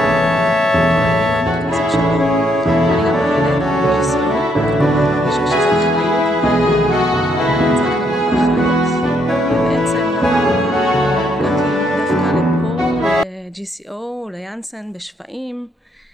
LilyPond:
<<
  \new Staff \with { instrumentName = "Bandoneon" } { \time 4/4 \key a \major \tempo 4 = 127 << { a''2. fis''8 e''8~ | e''8 cis''4 e''4 d''4 cis''8~ | cis''8 d''8 e''8 e''8 d''4 a''8 gis''8~ | gis''8 e''4 gis''4 fis''4 e''8~ |
e''8 fis''8 gis''8 gis''8 fis''4 d''8 cis''8~ | cis''8 e''4 gis''4 fis''4 e''8 | d''2 r4 fis''8 e''8 | } \\ { <cis'' e''>2. r8 <gis' cis''>8~ | <gis' cis''>8 <e' gis'>4 <a' cis''>4 a'4 <fis' a'>8~ | <fis' a'>4. r8 <fis' b'>4. <b' e''>8~ | <b' e''>8 <gis' b'>4 dis''4 <a' dis''>4 <gis' b'>8~ |
<gis' b'>4. r8 b'4. e'8~ | e'8 <b' cis''>4 cis''4 <a' cis''>4. | <a' b'>2 r4. <gis' cis''>8 | } >> }
  \new Staff \with { instrumentName = "Violin section" } { \time 4/4 \key a \major r2. fis'8 e'8~ | e'8 cis'4 e'4 d'4 cis'8~ | cis'8 d'8 e'8 e'8 d'4 a'8 gis'8~ | gis'8 e'4 gis'4 fis'4 e'8~ |
e'8 fis'8 gis'8 gis'8 fis'4 d'8 cis'8~ | cis'8 e'4 gis'4 fis'4 e'8 | d'2 r4 fis'8 e'8 | }
  \new Staff \with { instrumentName = "Grand piano" } { \clef bass \time 4/4 \key a \major <a,, a, e a cis' gis'>8 r4 <e,, e, e a cis' gis'>8 <a,, a, e a cis' gis'>8 r8 <e,, e, e a cis' gis'>8 r8 | <a,, a, e a cis' gis'>8 r4 <e,, e, e a cis' gis'>8 <fis, e fis a cis' fis'>8 r8 <cis, cis e a cis' fis'>8 r8 | <d, d a cis' fis'>8 r4 <a,, a, d a cis' fis'>8 <d, d b cis' fis'>8 r8 <d, d b cis' fis'>8 r8 | <e, e gis b gis'>8 r4 <b,, b, e gis b gis'>8 <b,, b, dis a b fis'>8 r8 <fis,, fis, dis a b fis'>8 r32 cis,32 d,32 dis,32 |
<e, e gis b fis'>8 r4 <b,, b, e gis b fis'>8 <e, e gis b fis'>8 r8 <b,, b, e gis b fis'>8 r8 | <a,, a, e b cis' a'>8 r4 <e,, e, e b cis' a'>8 <fis, fis a cis' gis'>8 r8 <cis, cis fis a cis' gis'>8 r8 | <fis, d fis a b fis'>8 r4 <fis, d fis a b fis'>8 <e, e fis b fis'>8 r8 <b,, b, e fis b fis'>8 r8 | }
>>